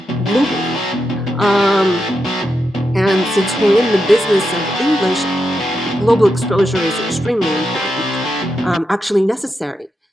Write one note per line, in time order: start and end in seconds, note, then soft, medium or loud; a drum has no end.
0.09 0.25 E2 medium
0.09 0.25 B2 medium
0.26 0.41 G2 medium
0.26 0.41 D3 loud
0.42 0.74 E2 loud
0.42 0.74 B2 loud
0.42 0.74 E3 loud
0.75 0.90 B2 medium
0.75 0.91 F#3 loud
0.93 1.09 E2 medium
0.93 1.09 B2 medium
1.10 1.25 E2 medium
1.10 1.25 B2 medium
1.27 1.40 E2 medium
1.27 1.41 B2 medium
1.42 1.57 E2 medium
1.42 1.57 B2 loud
1.58 2.07 A2 medium
1.58 2.07 E3 medium
1.58 2.07 A3 loud
2.09 2.25 E2 medium
2.09 2.23 B2 medium
2.24 2.40 B2 medium
2.24 2.40 F#3 loud
2.41 2.68 E2 medium
2.41 2.68 B2 medium
2.75 3.01 E2 medium
2.75 3.01 B2 medium
3.07 3.23 G2 medium
3.07 3.22 D3 loud
3.23 3.39 D3 medium
3.23 3.40 A3 loud
3.40 3.56 E2 loud
3.40 3.56 B2 loud
3.58 3.73 F#2 medium
3.58 3.73 C#3 loud
3.75 4.07 E2 medium
3.75 4.07 B2 loud
3.75 4.07 E3 medium
4.07 4.40 D3 loud
4.07 4.40 A3 medium
4.07 4.40 D4 loud
4.40 4.73 E2 loud
4.40 4.73 B2 loud
4.40 4.74 E3 loud
4.74 5.07 B2 loud
4.74 5.07 F#3 loud
4.74 5.07 B3 loud
5.08 5.57 F#2 loud
5.08 5.57 C#3 medium
5.08 5.57 F#3 loud
5.59 5.74 E2 medium
5.59 5.74 B2 medium
5.75 5.90 E2 loud
5.75 5.91 B2 loud
5.92 6.08 E2 medium
5.92 6.08 B2 medium
6.10 6.24 E2 medium
6.10 6.25 B2 medium
6.25 6.41 E2 medium
6.25 6.41 B2 medium
6.42 6.57 E2 medium
6.42 6.58 B2 medium
6.59 6.75 E2 medium
6.59 6.74 B2 medium
6.75 7.07 A2 medium
6.75 7.07 E3 medium
6.75 7.07 A3 loud
7.08 7.24 E2 medium
7.08 7.25 B2 medium
7.25 muted distorted electric guitar stroke medium
7.41 7.74 B2 loud
7.41 7.74 F#3 medium
7.41 7.74 B3 loud
7.74 8.23 C3 medium
7.74 8.24 G3 medium
7.74 8.24 C4 loud
8.23 8.40 D3 medium
8.23 8.40 A3 medium
8.41 8.57 E2 medium
8.41 8.57 B2 medium
8.58 8.75 E2 medium
8.58 8.73 B2 medium
8.74 8.78 A2 loud
8.74 8.78 E3 loud